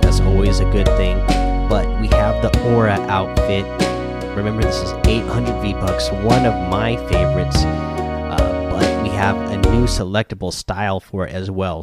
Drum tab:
RD |xxxxxx|xxxxxx|xxxxxx|xxxxxx|
SD |---o--|---o--|---o--|---o--|
BD |o-o--o|o-o--o|o----o|o-o--o|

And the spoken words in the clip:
That's always a good thing. But we have the Aura outfit. Remember, this is 800 V bucks, one of my favorites. Uh, but we have a new selectable style for it as well.